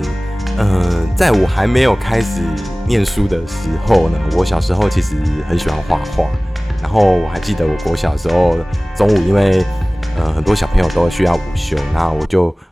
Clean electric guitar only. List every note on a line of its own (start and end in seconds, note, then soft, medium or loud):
0.00 0.63 G3 medium
0.00 0.66 D4 medium
0.04 0.67 F4 medium
0.04 0.69 A#4 medium
0.64 1.30 G3 medium
0.64 1.31 D4 medium
0.70 1.33 F4 medium
0.70 1.34 A#4 medium
1.32 1.72 G3 medium
1.32 1.75 D4 medium
1.32 1.76 F4 medium
1.36 1.76 C5 medium
1.73 2.37 G3 medium
1.73 2.40 D4 medium
1.79 2.41 F4 medium
1.79 2.43 A#4 medium
2.39 3.46 G3 medium
2.39 3.49 D4 medium
2.44 3.50 F4 medium
2.44 3.51 A#4 medium
3.47 4.11 G3 medium
3.47 4.14 D4 medium
3.52 4.15 F4 medium
3.52 4.16 A#4 medium
4.12 4.78 G3 medium
4.12 4.79 D4 medium
4.18 4.81 F4 medium
4.18 4.82 A#4 medium
4.80 5.21 G3 medium
4.80 5.23 D4 medium
4.80 5.24 F4 medium
4.80 5.24 C5 medium
5.21 5.85 D3 medium
5.21 5.88 D4 medium
5.27 5.89 F#4 medium
5.27 5.91 C5 medium
5.87 6.93 D3 medium
5.87 6.96 D4 medium
5.92 6.98 F#4 medium
5.92 6.99 C5 medium
6.95 7.59 D3 medium
6.95 7.62 D4 medium
7.00 7.63 F#4 medium
7.00 7.64 C5 loud
7.60 8.26 D3 medium
7.60 8.27 D4 medium
7.65 8.28 F#4 medium
7.65 8.30 C5 medium
8.27 8.67 D3 medium
8.27 8.70 D4 medium
8.27 8.71 F#4 medium
8.27 8.72 D5 loud
8.69 9.33 D3 medium
8.69 9.35 D4 medium
8.74 9.37 F#4 medium
8.74 9.38 C5 loud
9.34 10.41 D3 medium
9.34 10.44 D4 medium
9.39 10.46 F#4 medium
9.39 10.47 C5 medium
10.42 11.07 D3 medium
10.42 11.09 D4 medium
10.48 11.11 F#4 medium
10.48 11.12 C5 loud
11.08 11.73 D3 medium
11.08 11.75 D4 medium
11.13 11.76 F#4 medium
11.13 11.77 C5 medium
11.75 12.16 D3 medium
11.75 12.18 D4 medium
11.75 12.19 F#4 medium
11.79 12.20 D5 loud
12.16 12.26 G3 medium
12.16 12.26 D4 medium
12.22 12.26 F4 medium